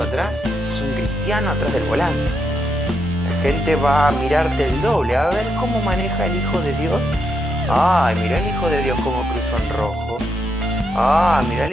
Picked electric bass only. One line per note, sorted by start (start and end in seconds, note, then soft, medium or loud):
0.04 0.32 D1 medium
0.44 1.01 A1 medium
1.06 1.63 G1 medium
1.65 2.23 D1 medium
2.27 2.84 D1 medium
2.87 3.45 F1 loud
3.48 4.06 G1 medium
4.09 4.67 C2 medium
4.70 4.89 D2 loud
4.90 5.19 D1 medium
5.31 5.88 A1 loud
5.92 6.49 G1 medium
6.53 7.11 D1 medium
7.14 7.71 D1 medium
7.76 8.33 F1 medium
8.36 8.93 G1 loud
8.97 9.54 C2 loud
9.58 9.77 D2 loud
9.77 10.06 D1 medium
10.20 10.76 A1 medium
10.81 11.37 G1 loud
11.41 11.69 D1 loud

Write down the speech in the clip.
atrás, sos un cristiano atrás del volante. La gente va a mirarte el doble, a ver cómo maneja el Hijo de Dios. Ay, mira el Hijo de Dios cómo cruzó en rojo. Ah, mira el